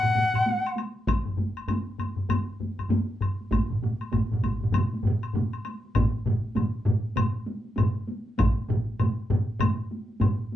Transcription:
Already playing: F#5
0.03 taiko mid, taiko high
0.15 taiko mid, taiko high
0.33 taiko mid, taiko high, high woodblock
0.46 taiko high
0.64 taiko high, high woodblock
0.77 taiko high, high woodblock
0.95 taiko high
1.07 taiko, taiko low-mid, taiko high, high woodblock
1.25 taiko low-mid, taiko high
1.37 taiko low-mid, taiko high
1.57 taiko high, high woodblock
1.68 taiko low-mid, taiko high, high woodblock
1.87 taiko high
1.98 taiko low-mid, taiko high, high woodblock
2.16 taiko low-mid, taiko high
2.29 taiko low-mid, taiko high, high woodblock
2.60 taiko low-mid, taiko high
2.79 taiko low-mid, taiko high, high woodblock
2.90 taiko low-mid, taiko high
3.10 taiko high
3.21 taiko low-mid, high woodblock
3.41 taiko high
3.51 taiko, taiko low-mid, taiko mid, taiko high, high woodblock
3.70 taiko low-mid, taiko mid
3.82 taiko low-mid, taiko mid, taiko high
4.01 taiko high, high woodblock
4.12 taiko, taiko low-mid, taiko mid, taiko high, high woodblock
4.31 taiko low-mid, taiko mid, taiko high
4.43 taiko, taiko low-mid, taiko mid, taiko high, high woodblock
4.60 taiko low-mid, taiko mid, taiko high
4.72 taiko low-mid, taiko mid, taiko high, high woodblock
4.94 taiko high
5.03 taiko low-mid, taiko mid, taiko high
5.23 taiko high, high woodblock
5.33 taiko low-mid, taiko mid, taiko high
5.53 taiko high, high woodblock
5.65 taiko high, high woodblock
5.85 taiko high
5.95 taiko, taiko low-mid, taiko mid, taiko high, high woodblock
6.15 taiko high
6.26 taiko low-mid, taiko mid, taiko high
6.44 taiko high
6.56 taiko low-mid, taiko mid, taiko high, high woodblock
6.85 taiko low-mid, taiko mid, taiko high
7.04 taiko high
7.16 taiko low-mid, taiko mid, taiko high, high woodblock
7.34 taiko high
7.46 taiko high
7.64 taiko high
7.76 taiko low-mid, taiko mid, taiko high, high woodblock
7.95 taiko high
8.07 taiko high
8.26 taiko high
8.38 taiko, taiko low-mid, taiko mid, taiko high, high woodblock
8.57 taiko high
8.69 taiko low-mid, taiko mid, taiko high
8.89 taiko high
8.99 taiko low-mid, taiko mid, taiko high, high woodblock
9.30 taiko low-mid, taiko mid, taiko high
9.50 taiko high
9.60 taiko low-mid, taiko mid, taiko high, high woodblock
9.80 taiko high
9.91 taiko high
10.08 taiko high
10.20 taiko low-mid, taiko mid, taiko high, high woodblock
10.40 taiko high

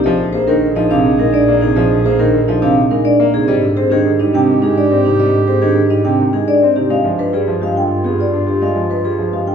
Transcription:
0.04 A#1 F3 G#4 A#4 D#5
0.19 D3
0.33 A#3 G#4 C5
0.47 D#3 D4 A#4
0.62 D3
0.76 F3 D#4 D#5
0.90 C3 D4 F5
1.05 D#3
1.18 G#3 D#4 A#4
1.33 D4 D5
1.48 A#3
1.61 C3 D#4 G#4
1.76 F3 A#4 D#5
1.91 D3
2.04 A#3 G#4 C5
2.19 D#3 D4 A#4
2.34 D3
2.48 F3 D#4 D#5
2.62 C3 D4 F5
2.76 D#3
2.91 G#3 D#4 A#4
3.05 D4 D5
3.20 A#3
3.34 C3 D#4 G#4
3.48 G#2 G3 G4 C5 D#5
3.62 D3
3.77 C4 G#4 C5
3.90 D#3 D4 G#4
4.05 D3
4.19 G3 D#4 D#5
4.34 C3 D4 G5
4.49 D#3
4.62 G#3 D#4 G#4
4.76 D4 D5
4.91 C4
5.05 C3 D#4 G4
5.19 G3 C5 D#5
5.33 D3
5.47 C4 G#4 C5
5.62 D#3 D4 G#4
5.76 D3
5.90 G3 D#4 D#5
6.04 C3 D4 G5
6.19 D#3
6.33 G#3 D#4 G#4
6.48 D4 D5
6.62 C4
6.76 C3 D#4 G4
6.90 G2 G#3 F4 D5 F5
7.04 F3
7.18 D4 B4
7.33 G3 F4 G#4
7.48 F3
7.62 G#3 G4 F5
7.76 D3 F4 G5
8.04 B3 G4 G#4
8.19 F4 D5
8.33 D4
8.47 D3 G4
8.62 G#3 D5 F5
8.76 F3
8.90 D4 B4
9.04 G3 F4 G#4
9.18 F3
9.33 G#3 G4 F5
9.47 D3 F4 G5

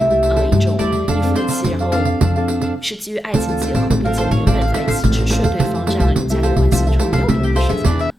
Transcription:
Already playing: C2 C3 E5
0.10 A3 E4 G4 A4 C5 E5, pandeiro
0.22 E4 A4 C5 E5, pandeiro
0.36 E4 A4 C5 E5, pandeiro
0.52 G2 G3 A3 E4 G4, pandeiro
0.67 pandeiro
0.78 E2 A3 E4 G4 A4 C5 D5 E5, pandeiro
0.92 A4 C5 E5, pandeiro
1.08 F2 F3 C4 D4 A4 D5 F5, pandeiro
1.23 C4 D4 A4, pandeiro
1.35 D4 A4 C5 D5 F5, pandeiro
1.49 D4 A4 D5 F5, pandeiro
1.64 F2 C3 C4 D4 A4, pandeiro
1.79 A4 D5 F5, pandeiro
1.92 C4 D4 A4 D5 F5, pandeiro
2.05 A4 D5 F5, pandeiro
2.21 F2 F3 D4 A4 D5 F5, pandeiro
2.36 C4 D4 A4 D5 F5, pandeiro
2.48 D4 A4 D5 F5, pandeiro
2.61 D4 A4 D5 F5, pandeiro
3.34 D2 D3 C4 D4 F4 A4 C5 F5, pandeiro
3.49 C4 F4 A4, pandeiro
3.62 D4 A4 C5 F5, pandeiro
3.75 A1 C4 D4 F4 A4 C5 F5, pandeiro
3.90 A1 A3, pandeiro
4.05 C4 F4 A4 A#4 C5 F5, pandeiro
4.18 D4 A4 C5 F5, pandeiro
4.31 A1 A4 C5 C#5 F5, pandeiro
4.46 A1 D3 C4 D4 F4 A4 C5 D5 F5, pandeiro
4.61 A4 C5 F5, pandeiro
4.74 C4 D4 F4 A4 C5 E5 F5, pandeiro
4.87 A1 D4 A4 C5 F5, pandeiro
5.03 A1 A3, pandeiro
5.18 pandeiro
5.30 C4 D4 F4 A4 C5 F5, pandeiro
5.43 E2 A4 C5 F5, pandeiro
5.59 F2 F3 A3 E4 F4 G4 A4 C5 E5, pandeiro
5.75 pandeiro
5.86 A3 E4 F4 G4 A4 C5 E5, pandeiro
5.99 C2 F4 A4 C5 E5, pandeiro
6.15 C2 C3, pandeiro
6.30 A3 E4 G4 A4 C5 E5, pandeiro
6.43 F4 A4 C5 E5, pandeiro
6.56 C2 A3 E4 G4 A4 C5 E5, pandeiro
6.72 C2 F3 F4 A4 C5 E5, pandeiro
6.86 A4 C5 E5, pandeiro
6.99 A3 E4 F4 G4 A4 C5 E5, pandeiro
7.12 C2 F4 A4 C5 E5 F5, pandeiro
7.28 C2 C3 A3 E4 G4 E5, pandeiro
7.43 G4, pandeiro
7.55 F4 A4 C5 E5, pandeiro
7.69 F2 B3 D4 G#4 A4 C5 E5, pandeiro
7.84 E2 E3 D4 G#4 B4 D5 E5, pandeiro
7.99 E5, pandeiro

